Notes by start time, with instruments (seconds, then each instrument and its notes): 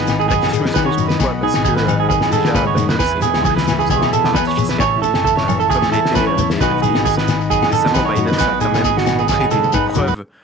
Already playing: fingered electric bass G#1, nylon-string guitar D#3 D#4, clean electric guitar B4, accordion D#5 F#5 B5
0.07 snare, muted conga, low agogo, shekere
0.20 clean electric guitar G#4, shekere
0.28 nylon-string guitar F#2, clean electric guitar G#4, kick, muted conga, shekere
0.43 snare, low agogo
0.51 nylon-string guitar G#4, muted clean electric guitar stroke, shekere
0.65 snare
0.74 nylon-string guitar D#3 D#4, clean electric guitar B4, kick, snare, high conga, low agogo, shekere
0.86 clean electric guitar C#5
0.97 fingered electric bass F#2, nylon-string guitar F#4, shekere
1.08 clean electric guitar B4, snare, shekere
1.19 fingered electric bass B1, nylon-string guitar B2, muted clean electric guitar stroke, kick, snare, low agogo, shekere
1.43 nylon-string guitar D#4, clean electric guitar G#4
1.54 fingered electric bass G#1, snare, low agogo, shekere
1.64 nylon-string guitar D#3, clean electric guitar G#4, kick, shekere
1.77 clean electric guitar B4, snare
1.87 muted conga, high conga, low agogo, shekere
2.00 clean electric guitar G#4
2.09 nylon-string guitar F#2, clean electric guitar G#4, kick, shekere
2.21 snare, low agogo
2.32 nylon-string guitar G#4, clean electric guitar A4, muted conga, shekere
2.45 snare, shekere
2.54 fingered electric bass G#2, nylon-string guitar C#3, clean electric guitar B4, kick, snare, high conga, low agogo, shekere
2.66 clean electric guitar C#5, high conga
2.76 fingered electric bass F#2, nylon-string guitar D#3, low conga, shekere
2.89 clean electric guitar B4, snare, low conga, shekere
2.99 fingered electric bass E2, nylon-string guitar E2, clean electric guitar B4, accordion E5 G#5, kick, snare, muted conga, low agogo, shekere
3.21 nylon-string guitar B3, clean electric guitar G#4, high conga, shekere
3.34 fingered electric bass C#2, snare, low agogo
3.44 nylon-string guitar E3, clean electric guitar G#4, kick, high conga, shekere
3.56 clean electric guitar B4, snare
3.67 snare, low agogo, shekere
3.79 clean electric guitar G#4, shekere
3.90 nylon-string guitar B2, clean electric guitar G#4, kick, snare, shekere
4.02 snare, low agogo
4.12 nylon-string guitar G#4, clean electric guitar A4, muted conga, shekere
4.24 snare
4.34 nylon-string guitar B3, clean electric guitar B4, kick, snare, high conga, low agogo, shekere
4.47 clean electric guitar C#5
4.57 fingered electric bass A#1, nylon-string guitar G#4, shekere
4.69 clean electric guitar B4, snare, shekere
4.78 fingered electric bass A1, nylon-string guitar A2, clean electric guitar C#5, accordion A5 C#6, kick, snare, muted conga, low agogo, shekere
5.01 clean electric guitar A4, muted nylon-string guitar stroke, shekere
5.13 fingered electric bass F#1, snare, low agogo
5.23 nylon-string guitar E3, clean electric guitar A4, kick, shekere
5.37 clean electric guitar C#5, snare
5.48 muted conga, high conga, low agogo, shekere
5.60 clean electric guitar A4, shekere
5.70 nylon-string guitar E2, clean electric guitar G#4, kick, muted conga, shekere
5.82 snare, low agogo
5.92 nylon-string guitar E4, clean electric guitar A4, muted conga, shekere
6.05 snare
6.13 nylon-string guitar E3 C#4, clean electric guitar B4, kick, snare, high conga, low agogo, shekere
6.27 clean electric guitar C#5
6.37 fingered electric bass E2, nylon-string guitar E4, high conga, low conga, shekere
6.50 snare, shekere
6.59 fingered electric bass B1, nylon-string guitar B2 D#3 B3 D#4 F#4, clean electric guitar B4, accordion D#5 F#5 B5, kick, snare, low agogo, shekere
6.82 nylon-string guitar D#4, clean electric guitar G#4, high conga, shekere
6.95 fingered electric bass G#1, snare, low agogo
7.05 nylon-string guitar D#3, clean electric guitar G#4, kick, high conga, shekere
7.17 clean electric guitar B4, snare
7.28 snare, muted conga, low agogo, shekere
7.40 muted clean electric guitar stroke, shekere
7.50 nylon-string guitar F#2, clean electric guitar G#4, kick, snare, muted conga, shekere
7.63 snare, low agogo
7.72 clean electric guitar A4, muted conga, shekere
7.86 snare
7.94 nylon-string guitar D#3 D#4, clean electric guitar B4, kick, snare, high conga, low agogo, shekere
8.05 clean electric guitar C#5
8.16 fingered electric bass F#2, nylon-string guitar F#4, shekere
8.28 clean electric guitar B4, snare, shekere
8.38 fingered electric bass B1, nylon-string guitar B2, clean electric guitar B4, kick, snare, low agogo, shekere
8.61 nylon-string guitar D#4, clean electric guitar G#4, shekere
8.72 fingered electric bass G#1, snare, low agogo, shekere
8.83 nylon-string guitar D#3, clean electric guitar G#4, kick, shekere
8.97 clean electric guitar F#4, snare
9.07 snare, muted conga, high conga, low agogo, shekere
9.18 clean electric guitar G#4, shekere
9.28 nylon-string guitar F#2, clean electric guitar G#4, kick, snare, shekere
9.41 low agogo
9.51 nylon-string guitar G#4, clean electric guitar A4, high tom, muted conga, shekere
9.63 high tom, shekere
9.72 nylon-string guitar D#4, clean electric guitar B4, kick, mid tom, high conga, low agogo, shekere
9.95 fingered electric bass F#2, nylon-string guitar F#4, floor tom, high conga, low conga, shekere
10.07 clean electric guitar B4, floor tom, shekere